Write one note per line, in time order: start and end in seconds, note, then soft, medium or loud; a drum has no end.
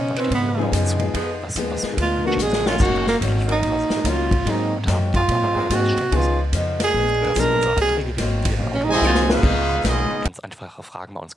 0.00 0.29 B2 medium
0.00 0.18 C#3 medium
0.00 0.18 F3 medium
0.00 0.18 B3 medium
0.00 0.18 C#4 medium
0.00 0.19 D#4 medium
0.16 0.55 F3 loud
0.16 0.31 C4 medium
0.16 0.56 C#4 medium
0.16 0.56 D#4 medium
0.16 0.55 B4 loud
0.16 ride medium
0.29 0.71 G#2 medium
0.29 0.58 C#3 medium
0.29 0.59 F3 medium
0.29 0.60 B3 medium
0.29 0.60 D#4 medium
0.29 kick soft
0.29 ride medium
0.34 0.71 B3 medium
0.56 0.68 F3 medium
0.56 0.97 F3 medium
0.56 0.97 B3 medium
0.56 0.67 C#4 medium
0.56 0.97 C#4 medium
0.56 0.67 D#4 medium
0.56 0.97 D#4 medium
0.56 0.67 G#4 loud
0.56 0.97 G#4 medium
0.72 1.13 F#2 loud
0.72 1.00 C#3 medium
0.72 1.01 F3 medium
0.72 1.01 B3 medium
0.72 1.02 D#4 medium
0.72 kick soft
0.72 hi-hat pedal medium
0.72 ride medium
0.99 1.12 F3 medium
0.99 1.12 G#3 medium
0.99 1.12 B3 medium
0.99 1.13 D#4 medium
0.99 1.13 G#4 medium
0.99 ride medium
1.14 1.54 F2 medium
1.14 1.32 F3 medium
1.14 1.43 F3 medium
1.14 1.32 B3 medium
1.14 1.43 B3 medium
1.14 1.32 D#4 medium
1.14 1.44 D#4 medium
1.14 1.32 G#4 loud
1.14 1.44 G#4 medium
1.14 kick soft
1.14 ride medium
1.55 1.81 D#2 medium
1.55 1.85 F3 medium
1.55 1.98 F3 medium
1.55 1.98 G#3 medium
1.55 1.98 B3 medium
1.55 1.85 B3 medium
1.55 1.98 D#4 medium
1.55 1.86 D#4 medium
1.55 1.98 G#4 medium
1.55 kick soft
1.55 hi-hat pedal medium
1.55 ride medium
1.60 1.86 G#4 medium
1.83 muted upright bass stroke soft
1.83 snare soft
1.97 2.36 D2 medium
1.97 2.26 A#2 medium
1.97 2.27 G#3 medium
1.97 2.27 B3 medium
1.97 2.27 D4 medium
1.97 kick soft
1.97 ride medium
2.02 2.25 F4 medium
2.24 2.37 F3 medium
2.24 2.37 A#3 medium
2.24 2.38 B3 medium
2.24 2.38 D4 medium
2.24 2.44 F#4 medium
2.24 2.38 A#4 medium
2.37 2.78 A#1 medium
2.37 2.68 A#2 medium
2.37 2.68 G#3 medium
2.37 hi-hat pedal medium
2.41 2.68 B3 medium
2.41 2.69 D4 medium
2.41 2.69 G#4 loud
2.53 snare medium
2.66 2.76 F#3 loud
2.66 2.76 C#4 loud
2.66 2.76 D#4 medium
2.66 2.75 F4 loud
2.66 2.83 F4 medium
2.66 snare medium
2.80 3.20 F#1 medium
2.80 3.08 D#3 soft
2.80 3.04 F#3 medium
2.80 3.05 A#3 medium
2.80 3.09 A#3 medium
2.80 3.05 C#4 medium
2.80 3.10 C#4 medium
2.80 3.05 D#4 medium
2.80 3.08 F#4 loud
2.80 3.10 F#4 medium
2.80 3.05 A#4 medium
2.80 kick medium
2.80 crash medium
3.07 3.17 A#3 loud
3.07 snare medium
3.21 3.62 G#1 medium
3.21 3.50 D#3 medium
3.21 3.50 A#3 medium
3.21 3.51 C#4 medium
3.21 3.51 F#4 medium
3.21 kick soft
3.21 hi-hat pedal medium
3.21 ride medium
3.47 3.58 F#3 medium
3.47 3.58 C#4 medium
3.47 3.58 D#4 medium
3.47 3.58 A#4 loud
3.47 ride medium
3.52 4.10 D#4 medium
3.63 3.88 A#1 medium
3.63 3.92 D#3 medium
3.63 3.92 A#3 medium
3.63 3.93 C#4 medium
3.63 3.93 F#4 medium
3.63 kick soft
3.63 ride medium
3.90 muted upright bass stroke soft
3.90 snare medium
4.04 4.45 C#2 medium
4.04 4.33 D#3 medium
4.04 4.29 F#3 medium
4.04 4.29 A#3 medium
4.04 4.34 A#3 medium
4.04 4.29 C#4 medium
4.04 4.34 C#4 medium
4.04 4.30 D#4 medium
4.04 4.30 F4 medium
4.04 4.34 F#4 medium
4.04 kick soft
4.04 hi-hat pedal medium
4.04 ride medium
4.09 4.51 F4 medium
4.31 kick medium
4.31 ride medium
4.45 4.86 G#2 medium
4.45 4.75 G#2 soft
4.45 4.71 F#3 medium
4.45 4.75 F#3 medium
4.45 4.71 A#3 medium
4.45 4.76 A#3 medium
4.45 4.71 C4 medium
4.45 4.76 C4 medium
4.45 4.71 D#4 medium
4.45 4.71 G#4 medium
4.45 kick soft
4.45 ride medium
4.50 4.75 D#4 medium
4.87 5.28 F#2 medium
4.87 5.16 G#2 medium
4.87 5.16 F#3 medium
4.87 5.17 A#3 medium
4.87 5.17 C4 medium
4.87 kick soft
4.87 snare soft
4.87 hi-hat pedal medium
4.87 ride medium
5.14 5.77 F4 loud
5.14 kick medium
5.14 ride medium
5.28 5.57 G#2 medium
5.28 5.42 A#2 loud
5.28 5.58 F#3 medium
5.28 5.59 A#3 medium
5.28 5.59 C4 medium
5.28 kick soft
5.28 ride medium
5.42 5.54 G#2 medium
5.55 5.69 F#2 medium
5.55 5.66 F#3 medium
5.55 5.65 A#3 medium
5.55 5.65 C4 medium
5.55 5.65 G#4 loud
5.70 5.95 G#2 loud
5.70 5.99 G#2 medium
5.70 5.95 F#3 medium
5.70 5.99 F#3 medium
5.70 5.95 A#3 medium
5.70 5.99 A#3 medium
5.70 5.95 C4 medium
5.70 6.00 C4 medium
5.70 5.95 D#4 medium
5.70 5.95 G#4 medium
5.70 kick soft
5.70 hi-hat pedal medium
5.70 ride medium
5.75 6.18 F#4 loud
5.97 muted upright bass stroke soft
5.97 ride medium
6.11 6.52 C#2 medium
6.11 6.40 C#3 soft
6.11 6.36 F3 medium
6.11 6.41 F3 medium
6.11 6.36 B3 medium
6.11 6.41 B3 medium
6.11 6.36 C#4 medium
6.11 6.36 D#4 medium
6.11 6.42 D#4 medium
6.11 6.37 G#4 medium
6.11 kick soft
6.11 ride medium
6.16 6.41 F4 medium
6.52 6.93 F2 medium
6.52 6.82 C#3 medium
6.52 6.82 F3 medium
6.52 6.83 B3 medium
6.52 6.83 D#4 medium
6.52 kick soft
6.52 hi-hat pedal medium
6.52 ride medium
6.80 snare medium
6.80 ride medium
6.84 7.42 G#4 loud
6.94 7.35 A#1 medium
6.94 7.23 A#2 medium
6.94 7.24 G#3 medium
6.94 7.24 B3 medium
6.94 7.25 D4 medium
6.94 kick soft
7.21 7.31 G#3 medium
7.21 7.31 B3 medium
7.21 7.31 D4 medium
7.21 7.31 A#4 loud
7.36 7.76 B1 loud
7.36 7.65 A#2 medium
7.36 7.60 F3 medium
7.36 7.66 G#3 medium
7.36 7.60 A#3 medium
7.36 7.61 B3 medium
7.36 7.66 B3 medium
7.36 7.60 D4 medium
7.36 7.66 D4 medium
7.36 7.61 G#4 medium
7.36 kick soft
7.36 hi-hat pedal medium
7.36 ride medium
7.40 7.79 A#4 loud
7.62 ride medium
7.76 8.17 C2 medium
7.76 8.06 G#2 soft
7.76 8.07 F#3 soft
7.76 kick soft
7.76 ride medium
7.80 8.07 A#3 medium
7.80 8.08 C4 medium
7.80 7.97 G#4 loud
8.18 8.59 G#1 medium
8.18 8.47 G#2 medium
8.18 8.48 F#3 medium
8.18 8.48 A#3 medium
8.18 8.49 C4 medium
8.18 kick soft
8.18 snare soft
8.18 hi-hat pedal soft
8.18 ride medium
8.45 kick medium
8.45 ride medium
8.59 9.00 A#1 medium
8.59 8.88 G#2 medium
8.59 8.89 F#3 medium
8.59 8.90 A#3 medium
8.59 8.90 C4 medium
8.59 kick soft
8.75 8.86 C#4 medium
8.84 9.26 C3 loud
8.84 9.26 D#3 medium
8.84 8.97 D#4 loud
8.88 9.26 G#3 medium
8.88 9.27 F#4 loud
8.88 9.27 C5 loud
8.88 9.28 D#5 loud
8.88 9.28 G#5 loud
8.96 9.02 E4 medium
9.01 9.41 C2 medium
9.01 9.30 G#2 medium
9.01 9.44 F#3 medium
9.01 9.31 F#3 medium
9.01 9.44 A#3 medium
9.01 9.31 A#3 medium
9.01 9.44 C4 medium
9.01 9.31 C4 medium
9.01 9.44 D#4 medium
9.01 9.44 G#4 medium
9.01 hi-hat pedal medium
9.07 9.21 F4 medium
9.15 snare medium
9.29 9.39 F3 medium
9.29 9.84 G#3 medium
9.29 9.84 B3 medium
9.29 9.39 C#4 medium
9.29 9.39 D#4 medium
9.29 9.86 F4 medium
9.29 9.39 B4 loud
9.29 9.33 E5 medium
9.29 snare loud
9.34 9.86 D#4 medium
9.34 9.87 G#4 medium
9.34 9.87 B4 loud
9.34 9.87 F5 loud
9.43 9.83 C#2 medium
9.43 9.72 C#3 soft
9.43 9.72 F3 soft
9.43 9.73 B3 medium
9.43 kick medium
9.43 crash medium
9.47 9.73 D#4 medium
9.84 10.09 B1 medium
9.84 10.13 C#3 medium
9.84 10.14 F3 medium
9.84 10.23 G#3 medium
9.84 10.23 B3 medium
9.84 10.14 B3 medium
9.84 10.23 D#4 medium
9.84 10.15 D#4 medium
9.84 kick soft
9.84 snare medium
9.84 hi-hat pedal medium
9.84 ride medium
9.89 10.25 B3 medium
9.89 10.25 F4 medium
9.89 10.25 G#4 medium
9.89 10.25 D#5 loud
10.11 muted upright bass stroke soft